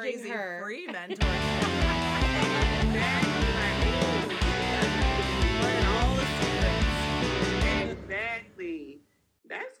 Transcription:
1.21 1.59 D2 medium
1.21 1.59 D3 medium
1.21 1.60 A3 loud
1.21 1.61 D4 loud
1.21 kick medium
1.21 open hi-hat medium
1.42 open hi-hat medium
1.60 1.80 F2 medium
1.60 1.80 F3 medium
1.60 1.80 C4 medium
1.60 1.81 F4 loud
1.60 snare loud
1.60 open hi-hat medium
1.81 2.19 E2 medium
1.81 2.20 E3 medium
1.81 2.20 B3 medium
1.81 2.21 E4 loud
1.81 kick loud
1.81 open hi-hat medium
2.02 open hi-hat medium
2.21 2.59 C3 medium
2.21 2.60 C4 loud
2.21 2.61 G4 medium
2.21 2.61 C5 loud
2.21 kick loud
2.21 open hi-hat medium
2.42 snare loud
2.42 open hi-hat medium
2.61 2.80 D2 loud
2.61 2.80 D3 loud
2.61 2.80 A3 medium
2.61 2.81 D4 loud
2.61 kick loud
2.61 open hi-hat medium
2.81 3.00 D2 medium
2.81 2.97 D3 medium
2.81 2.97 A3 medium
2.81 kick medium
2.81 open hi-hat medium
3.01 3.20 F2 loud
3.01 3.20 F3 medium
3.01 3.21 C4 medium
3.01 3.21 F4 medium
3.01 open hi-hat medium
3.20 3.40 D2 medium
3.20 3.40 D3 medium
3.20 3.40 A3 loud
3.20 3.41 D4 loud
3.20 snare loud
3.20 open hi-hat medium
3.40 3.79 C2 medium
3.40 3.80 C3 loud
3.40 3.80 G3 loud
3.40 3.81 C4 medium
3.40 kick loud
3.40 open hi-hat medium
3.62 open hi-hat medium
3.80 4.19 E2 medium
3.80 4.20 E3 medium
3.80 4.20 B3 medium
3.80 4.21 E4 loud
3.80 kick loud
3.80 open hi-hat medium
4.01 snare loud
4.01 open hi-hat medium
4.21 muted distorted electric guitar stroke medium
4.21 muted picked electric bass stroke soft
4.21 open hi-hat medium
4.41 4.79 B1 loud
4.41 4.80 B2 loud
4.41 4.81 F#3 loud
4.41 4.81 B3 loud
4.41 kick loud
4.41 crash medium
4.62 open hi-hat medium
4.81 5.00 D2 medium
4.81 5.00 D3 medium
4.81 5.01 A3 medium
4.81 5.01 D4 medium
4.81 snare loud
4.81 open hi-hat medium
5.01 5.39 C2 medium
5.01 5.41 C3 loud
5.01 5.39 G3 loud
5.01 5.40 C4 loud
5.01 kick loud
5.01 snare soft
5.01 open hi-hat medium
5.22 open hi-hat medium
5.40 5.79 A2 medium
5.40 5.80 A3 loud
5.40 5.80 E4 medium
5.40 5.80 A4 loud
5.40 kick loud
5.40 open hi-hat medium
5.62 snare loud
5.62 open hi-hat medium
5.80 6.00 B1 loud
5.80 5.99 B2 medium
5.80 6.00 F#3 medium
5.80 6.01 B3 loud
5.80 kick loud
5.80 open hi-hat medium
6.00 6.20 B1 medium
6.00 6.17 B2 medium
6.00 6.17 F#3 medium
6.00 kick medium
6.00 open hi-hat medium
6.13 snare soft
6.19 6.40 D2 loud
6.19 6.39 D3 medium
6.19 6.39 A3 medium
6.19 6.40 D4 loud
6.19 open hi-hat medium
6.39 6.60 B1 medium
6.39 6.59 B2 medium
6.39 6.60 F#3 loud
6.39 6.60 B3 medium
6.39 snare loud
6.39 open hi-hat medium
6.59 6.80 A1 medium
6.59 6.79 A2 medium
6.59 6.80 E3 medium
6.59 6.79 A3 medium
6.59 kick loud
6.59 open hi-hat medium
6.79 7.18 D2 medium
6.79 7.20 D3 medium
6.79 7.20 A3 medium
6.79 7.20 D4 medium
6.79 kick loud
6.79 open hi-hat medium
7.02 open hi-hat medium
7.21 7.58 B1 medium
7.21 7.60 B2 medium
7.21 7.60 F#3 medium
7.21 7.61 B3 medium
7.21 snare medium
7.42 snare medium
7.61 7.80 D2 medium
7.61 7.77 D3 loud
7.61 7.77 A3 medium
7.61 7.77 D4 loud
7.61 kick loud
7.61 crash medium

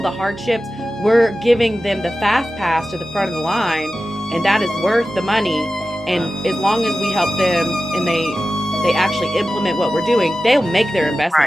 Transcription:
0.00 0.39 C#1 soft
0.00 0.39 C#2 medium
0.00 0.78 C#4 soft
0.00 0.79 F4 soft
0.00 0.79 C#5 soft
0.00 0.39 A#5 medium
0.37 0.76 C#1 soft
0.37 0.76 C#2 soft
0.37 1.54 G#5 medium
0.78 1.11 C#4 soft
0.78 1.12 F4 soft
0.78 1.12 C#5 soft
1.15 1.49 C#4 soft
1.15 1.49 F4 soft
1.15 1.49 C#5 soft
1.53 1.92 D#1 medium
1.53 1.92 D#2 medium
1.53 2.78 G5 medium
1.93 2.33 A#3 soft
1.93 2.33 D#4 soft
1.93 2.33 D#5 soft
2.37 2.76 A#3 soft
2.37 2.76 D#4 soft
2.37 2.76 D#5 soft
2.79 3.18 D#1 medium
2.79 3.18 D#2 soft
2.79 3.95 D#6 loud
3.19 3.53 A#3 soft
3.19 3.53 D#4 soft
3.19 3.53 D#5 soft
3.56 3.90 A#3 soft
3.56 3.90 D#4 soft
3.56 3.90 D#5 soft
3.93 4.30 G#1 medium
3.93 4.30 G#2 medium
3.93 5.06 C#6 loud
4.31 4.65 C4 soft
4.31 4.65 D#4 medium
4.31 4.66 D#5 medium
4.68 5.03 C4 soft
4.68 5.03 D#4 medium
4.68 5.04 D#5 medium
5.05 5.43 G#1 medium
5.05 5.43 G#2 medium
5.05 6.13 C6 loud
5.45 5.77 C4 medium
5.45 5.77 D#4 medium
5.45 5.77 D#5 medium
5.80 6.12 C4 soft
5.80 6.12 D#4 soft
5.80 6.12 D#5 medium
6.14 6.50 G1 medium
6.14 6.50 G2 medium
6.14 8.31 D#6 loud
6.52 6.85 C#4 medium
6.52 6.85 D#4 medium
6.52 6.85 D#5 medium
6.88 7.21 C#4 medium
6.88 7.22 D#4 medium
6.88 7.22 D#5 medium
7.25 7.61 G1 medium
7.25 7.61 G2 medium
7.62 7.95 C#4 medium
7.62 7.96 D#4 medium
7.62 7.96 D#5 medium
7.99 8.32 C#4 medium
7.99 8.33 D#4 soft
7.99 8.33 D#5 medium
8.35 8.72 G#1 medium
8.35 8.72 G#2 medium
8.35 9.49 C#6 loud
8.72 9.05 B3 medium
8.72 9.06 D#4 medium
8.72 9.06 D#5 medium
9.09 9.43 B3 medium
9.09 9.43 D#4 medium
9.09 9.43 D#5 medium
9.45 9.83 G#1 medium
9.45 9.83 G#2 medium
9.45 10.62 B5 loud
9.84 10.19 B3 medium
9.84 10.19 D#4 medium
9.84 10.19 D#5 medium
10.21 10.57 B3 soft
10.21 10.58 D#4 soft
10.21 10.58 D#5 medium
10.61 11.00 C#1 medium
10.61 11.00 C#2 medium
10.61 11.22 A#5 loud
11.01 11.22 C#4 medium
11.01 11.22 E4 soft
11.01 11.22 C#5 medium

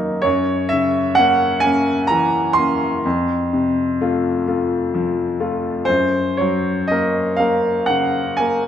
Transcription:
0.00 0.20 F#2 medium
0.00 0.26 F#3 soft
0.00 0.27 A#3 soft
0.00 0.26 D#4 soft
0.00 0.23 A#5 medium
0.22 3.01 F#2 medium
0.22 0.70 C#5 medium
0.69 1.46 C#3 soft
0.69 1.16 E5 medium
1.15 1.60 A#3 soft
1.15 1.60 C#4 soft
1.15 1.62 F#5 medium
1.60 2.06 A#3 soft
1.60 2.06 C#4 soft
1.60 2.08 G#5 medium
2.07 2.86 E3 soft
2.07 2.56 A#5 medium
2.53 3.01 A#3 soft
2.53 3.01 C#4 soft
2.53 5.86 C6 medium
3.05 5.84 F2 medium
3.53 4.28 C3 soft
4.01 4.43 A3 soft
4.01 4.43 F4 medium
4.48 4.89 A3 soft
4.48 4.89 F4 soft
4.94 5.69 F3 soft
5.40 5.85 A3 soft
5.40 5.85 F4 soft
5.85 8.68 F#2 medium
5.85 6.38 C5 medium
6.37 7.20 F#3 soft
6.37 6.89 C#5 medium
6.88 7.36 A#3 soft
6.88 7.36 A#4 soft
6.88 7.38 D#5 medium
7.37 7.85 A#3 soft
7.37 7.86 A#4 soft
7.37 7.88 F5 medium
7.86 8.68 C#3 soft
7.86 8.38 F#5 medium
8.37 8.68 A#3 soft
8.37 8.68 A#4 soft
8.37 8.68 G#5 medium

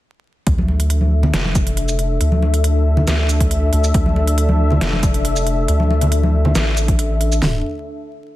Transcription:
0.46 1.32 D2 loud
0.46 7.38 D4 medium
0.46 7.38 A4 medium
0.46 7.38 E5 medium
0.46 kick loud
0.46 closed hi-hat medium
0.58 high conga medium
0.68 muted conga medium
0.80 closed hi-hat medium
0.90 closed hi-hat medium
1.01 high conga medium
1.23 muted conga medium
1.23 low conga medium
1.33 2.19 F1 loud
1.33 snare loud
1.33 closed hi-hat medium
1.45 high conga medium
1.55 kick loud
1.55 closed hi-hat medium
1.55 shaker medium
1.67 closed hi-hat medium
1.77 closed hi-hat medium
1.88 shaker medium
1.99 closed hi-hat medium
2.20 3.06 D2 medium
2.20 closed hi-hat medium
2.32 high conga medium
2.42 muted conga medium
2.54 closed hi-hat medium
2.64 closed hi-hat medium
2.97 muted conga medium
2.97 low conga medium
3.07 3.71 D2 loud
3.07 snare loud
3.07 closed hi-hat medium
3.07 shaker medium
3.29 closed hi-hat medium
3.29 shaker medium
3.41 kick medium
3.41 closed hi-hat medium
3.51 closed hi-hat medium
3.72 3.93 D2 loud
3.72 closed hi-hat medium
3.84 shaker medium
3.94 4.80 D2 loud
3.94 kick loud
3.94 closed hi-hat medium
4.06 high conga medium
4.16 muted conga medium
4.27 closed hi-hat medium
4.38 closed hi-hat medium
4.49 high conga medium
4.70 muted conga medium
4.70 low conga medium
4.81 5.67 F1 loud
4.81 snare loud
4.81 closed hi-hat medium
4.93 high conga medium
5.03 kick loud
5.03 closed hi-hat medium
5.03 shaker medium
5.14 closed hi-hat medium
5.25 closed hi-hat medium
5.36 shaker medium
5.47 closed hi-hat medium
5.68 6.54 D2 loud
5.68 closed hi-hat medium
5.80 high conga medium
5.90 muted conga medium
6.01 closed hi-hat medium
6.01 low conga medium
6.12 closed hi-hat medium
6.23 high conga medium
6.45 muted conga medium
6.45 low conga medium
6.55 7.40 A1 loud
6.55 snare loud
6.55 closed hi-hat medium
6.55 shaker medium
6.77 closed hi-hat medium
6.77 shaker medium
6.88 kick medium
6.88 closed hi-hat medium
6.99 closed hi-hat medium
7.21 closed hi-hat medium
7.32 shaker medium
7.42 snare loud
7.42 floor tom loud

